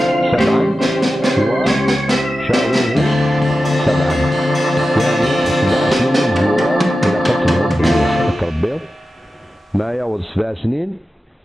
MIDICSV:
0, 0, Header, 1, 6, 480
1, 0, Start_track
1, 0, Key_signature, -1, "minor"
1, 0, Tempo, 831025
1, 711, Tempo, 872093
1, 1671, Time_signature, 12, 3, 24, 8
1, 1671, Tempo, 900901
1, 5737, End_track
2, 0, Start_track
2, 0, Title_t, "Grand piano"
2, 0, Program_c, 0, 0
2, 0, Note_on_c, 0, 64, 61
2, 0, Note_on_c, 0, 65, 58
2, 0, Note_on_c, 0, 69, 56
2, 0, Note_on_c, 0, 72, 67
2, 167, Note_off_c, 0, 64, 0
2, 167, Note_off_c, 0, 65, 0
2, 167, Note_off_c, 0, 69, 0
2, 168, Note_off_c, 0, 72, 0
2, 224, Note_on_c, 0, 64, 48
2, 225, Note_on_c, 0, 61, 57
2, 225, Note_on_c, 0, 67, 52
2, 228, Note_on_c, 0, 72, 64
2, 406, Note_off_c, 0, 61, 0
2, 406, Note_off_c, 0, 64, 0
2, 406, Note_off_c, 0, 67, 0
2, 407, Note_off_c, 0, 72, 0
2, 461, Note_on_c, 0, 61, 59
2, 462, Note_on_c, 0, 64, 62
2, 464, Note_on_c, 0, 67, 62
2, 465, Note_on_c, 0, 72, 72
2, 646, Note_off_c, 0, 61, 0
2, 647, Note_off_c, 0, 64, 0
2, 648, Note_off_c, 0, 67, 0
2, 648, Note_off_c, 0, 72, 0
2, 704, Note_on_c, 0, 61, 55
2, 706, Note_on_c, 0, 64, 54
2, 709, Note_on_c, 0, 67, 52
2, 710, Note_on_c, 0, 73, 64
2, 883, Note_off_c, 0, 61, 0
2, 884, Note_off_c, 0, 64, 0
2, 885, Note_off_c, 0, 67, 0
2, 886, Note_off_c, 0, 73, 0
2, 939, Note_on_c, 0, 64, 49
2, 940, Note_on_c, 0, 61, 52
2, 941, Note_on_c, 0, 73, 62
2, 942, Note_on_c, 0, 67, 54
2, 1120, Note_off_c, 0, 64, 0
2, 1121, Note_off_c, 0, 61, 0
2, 1122, Note_off_c, 0, 67, 0
2, 1122, Note_off_c, 0, 73, 0
2, 1178, Note_on_c, 0, 61, 50
2, 1178, Note_on_c, 0, 64, 49
2, 1178, Note_on_c, 0, 72, 57
2, 1179, Note_on_c, 0, 67, 44
2, 1361, Note_off_c, 0, 72, 0
2, 1362, Note_off_c, 0, 61, 0
2, 1362, Note_off_c, 0, 64, 0
2, 1362, Note_off_c, 0, 67, 0
2, 1421, Note_on_c, 0, 64, 48
2, 1422, Note_on_c, 0, 61, 57
2, 1422, Note_on_c, 0, 67, 47
2, 1424, Note_on_c, 0, 72, 64
2, 1607, Note_off_c, 0, 61, 0
2, 1607, Note_off_c, 0, 64, 0
2, 1608, Note_off_c, 0, 67, 0
2, 1609, Note_off_c, 0, 72, 0
2, 1663, Note_on_c, 0, 64, 60
2, 1671, Note_on_c, 0, 65, 51
2, 1679, Note_on_c, 0, 69, 55
2, 1684, Note_on_c, 0, 72, 68
2, 4180, Note_off_c, 0, 64, 0
2, 4184, Note_off_c, 0, 65, 0
2, 4188, Note_off_c, 0, 69, 0
2, 4190, Note_off_c, 0, 72, 0
2, 4253, Note_on_c, 0, 64, 66
2, 4258, Note_on_c, 0, 65, 58
2, 4266, Note_on_c, 0, 69, 60
2, 4274, Note_on_c, 0, 72, 69
2, 4458, Note_off_c, 0, 64, 0
2, 4461, Note_off_c, 0, 65, 0
2, 4465, Note_off_c, 0, 69, 0
2, 4470, Note_off_c, 0, 72, 0
2, 5737, End_track
3, 0, Start_track
3, 0, Title_t, "Clean electric guitar"
3, 0, Program_c, 1, 27
3, 217, Note_on_c, 1, 57, 70
3, 220, Note_on_c, 1, 61, 87
3, 222, Note_on_c, 1, 67, 84
3, 228, Note_on_c, 1, 72, 88
3, 366, Note_off_c, 1, 57, 0
3, 368, Note_off_c, 1, 61, 0
3, 368, Note_off_c, 1, 67, 0
3, 371, Note_off_c, 1, 72, 0
3, 455, Note_on_c, 1, 72, 56
3, 462, Note_on_c, 1, 67, 54
3, 466, Note_on_c, 1, 61, 44
3, 607, Note_off_c, 1, 72, 0
3, 610, Note_off_c, 1, 67, 0
3, 612, Note_off_c, 1, 61, 0
3, 936, Note_on_c, 1, 72, 54
3, 938, Note_on_c, 1, 67, 47
3, 946, Note_on_c, 1, 61, 47
3, 1083, Note_off_c, 1, 72, 0
3, 1084, Note_off_c, 1, 67, 0
3, 1088, Note_off_c, 1, 61, 0
3, 1654, Note_on_c, 1, 50, 77
3, 1677, Note_on_c, 1, 60, 82
3, 1716, Note_on_c, 1, 69, 77
3, 4197, Note_off_c, 1, 50, 0
3, 4208, Note_off_c, 1, 60, 0
3, 4228, Note_off_c, 1, 69, 0
3, 4238, Note_on_c, 1, 50, 81
3, 4263, Note_on_c, 1, 60, 78
3, 4281, Note_on_c, 1, 65, 84
3, 4300, Note_on_c, 1, 69, 83
3, 4466, Note_off_c, 1, 50, 0
3, 4479, Note_off_c, 1, 60, 0
3, 4488, Note_off_c, 1, 65, 0
3, 4497, Note_off_c, 1, 69, 0
3, 5737, End_track
4, 0, Start_track
4, 0, Title_t, "Tonewheel organ"
4, 0, Program_c, 2, 16
4, 0, Note_on_c, 2, 50, 59
4, 0, Note_on_c, 2, 53, 56
4, 0, Note_on_c, 2, 60, 61
4, 0, Note_on_c, 2, 77, 105
4, 204, Note_off_c, 2, 50, 0
4, 205, Note_off_c, 2, 53, 0
4, 207, Note_off_c, 2, 60, 0
4, 219, Note_off_c, 2, 77, 0
4, 226, Note_on_c, 2, 49, 53
4, 227, Note_on_c, 2, 55, 49
4, 233, Note_on_c, 2, 60, 60
4, 706, Note_on_c, 2, 72, 94
4, 922, Note_off_c, 2, 49, 0
4, 923, Note_off_c, 2, 55, 0
4, 925, Note_off_c, 2, 60, 0
4, 936, Note_off_c, 2, 72, 0
4, 945, Note_on_c, 2, 73, 105
4, 1176, Note_off_c, 2, 73, 0
4, 1188, Note_on_c, 2, 76, 101
4, 1659, Note_off_c, 2, 76, 0
4, 1669, Note_on_c, 2, 53, 69
4, 1671, Note_on_c, 2, 69, 71
4, 1673, Note_on_c, 2, 60, 70
4, 1675, Note_on_c, 2, 62, 73
4, 4183, Note_off_c, 2, 53, 0
4, 4184, Note_off_c, 2, 69, 0
4, 4185, Note_off_c, 2, 60, 0
4, 4186, Note_off_c, 2, 62, 0
4, 4257, Note_on_c, 2, 69, 72
4, 4258, Note_on_c, 2, 53, 68
4, 4259, Note_on_c, 2, 60, 65
4, 4262, Note_on_c, 2, 62, 67
4, 4474, Note_off_c, 2, 53, 0
4, 4474, Note_off_c, 2, 60, 0
4, 4474, Note_off_c, 2, 69, 0
4, 4476, Note_off_c, 2, 62, 0
4, 5737, End_track
5, 0, Start_track
5, 0, Title_t, "Fingered electric bass"
5, 0, Program_c, 3, 33
5, 0, Note_on_c, 3, 36, 91
5, 206, Note_off_c, 3, 36, 0
5, 226, Note_on_c, 3, 33, 80
5, 924, Note_off_c, 3, 33, 0
5, 944, Note_on_c, 3, 37, 95
5, 1649, Note_off_c, 3, 37, 0
5, 1667, Note_on_c, 3, 38, 79
5, 4182, Note_off_c, 3, 38, 0
5, 4263, Note_on_c, 3, 38, 89
5, 4464, Note_off_c, 3, 38, 0
5, 5737, End_track
6, 0, Start_track
6, 0, Title_t, "Drums"
6, 224, Note_on_c, 9, 36, 85
6, 233, Note_on_c, 9, 38, 64
6, 282, Note_off_c, 9, 36, 0
6, 290, Note_off_c, 9, 38, 0
6, 469, Note_on_c, 9, 38, 60
6, 527, Note_off_c, 9, 38, 0
6, 591, Note_on_c, 9, 38, 59
6, 649, Note_off_c, 9, 38, 0
6, 714, Note_on_c, 9, 38, 74
6, 769, Note_off_c, 9, 38, 0
6, 949, Note_on_c, 9, 38, 85
6, 1004, Note_off_c, 9, 38, 0
6, 1067, Note_on_c, 9, 38, 68
6, 1122, Note_off_c, 9, 38, 0
6, 1184, Note_on_c, 9, 38, 90
6, 1239, Note_off_c, 9, 38, 0
6, 1428, Note_on_c, 9, 38, 98
6, 1483, Note_off_c, 9, 38, 0
6, 1548, Note_on_c, 9, 38, 82
6, 1603, Note_off_c, 9, 38, 0
6, 1665, Note_on_c, 9, 49, 86
6, 1666, Note_on_c, 9, 36, 95
6, 1719, Note_off_c, 9, 36, 0
6, 1719, Note_off_c, 9, 49, 0
6, 1907, Note_on_c, 9, 36, 66
6, 1907, Note_on_c, 9, 49, 45
6, 1960, Note_off_c, 9, 36, 0
6, 1960, Note_off_c, 9, 49, 0
6, 2029, Note_on_c, 9, 57, 48
6, 2083, Note_off_c, 9, 57, 0
6, 2148, Note_on_c, 9, 36, 59
6, 2149, Note_on_c, 9, 49, 45
6, 2201, Note_off_c, 9, 36, 0
6, 2202, Note_off_c, 9, 49, 0
6, 2268, Note_on_c, 9, 57, 42
6, 2322, Note_off_c, 9, 57, 0
6, 2386, Note_on_c, 9, 49, 40
6, 2387, Note_on_c, 9, 36, 53
6, 2440, Note_off_c, 9, 49, 0
6, 2441, Note_off_c, 9, 36, 0
6, 2508, Note_on_c, 9, 57, 47
6, 2561, Note_off_c, 9, 57, 0
6, 2627, Note_on_c, 9, 49, 47
6, 2628, Note_on_c, 9, 36, 55
6, 2681, Note_off_c, 9, 36, 0
6, 2681, Note_off_c, 9, 49, 0
6, 2747, Note_on_c, 9, 57, 50
6, 2801, Note_off_c, 9, 57, 0
6, 2869, Note_on_c, 9, 36, 60
6, 2871, Note_on_c, 9, 49, 48
6, 2922, Note_off_c, 9, 36, 0
6, 2924, Note_off_c, 9, 49, 0
6, 2992, Note_on_c, 9, 57, 52
6, 3045, Note_off_c, 9, 57, 0
6, 3110, Note_on_c, 9, 36, 64
6, 3113, Note_on_c, 9, 49, 52
6, 3163, Note_off_c, 9, 36, 0
6, 3166, Note_off_c, 9, 49, 0
6, 3237, Note_on_c, 9, 38, 82
6, 3290, Note_off_c, 9, 38, 0
6, 3359, Note_on_c, 9, 38, 78
6, 3412, Note_off_c, 9, 38, 0
6, 3473, Note_on_c, 9, 48, 81
6, 3526, Note_off_c, 9, 48, 0
6, 3592, Note_on_c, 9, 48, 90
6, 3646, Note_off_c, 9, 48, 0
6, 3711, Note_on_c, 9, 47, 91
6, 3764, Note_off_c, 9, 47, 0
6, 3829, Note_on_c, 9, 47, 101
6, 3882, Note_off_c, 9, 47, 0
6, 3949, Note_on_c, 9, 45, 99
6, 4002, Note_off_c, 9, 45, 0
6, 4070, Note_on_c, 9, 45, 106
6, 4123, Note_off_c, 9, 45, 0
6, 4191, Note_on_c, 9, 43, 96
6, 4244, Note_off_c, 9, 43, 0
6, 4262, Note_on_c, 9, 36, 103
6, 4263, Note_on_c, 9, 49, 90
6, 4268, Note_on_c, 9, 38, 91
6, 4315, Note_off_c, 9, 36, 0
6, 4316, Note_off_c, 9, 49, 0
6, 4322, Note_off_c, 9, 38, 0
6, 5737, End_track
0, 0, End_of_file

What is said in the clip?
سبعا وشاوره سبعا. يعني سبع سنين مزورة إلى قتلهم دميك التربيض ما يعوض سبع سنين.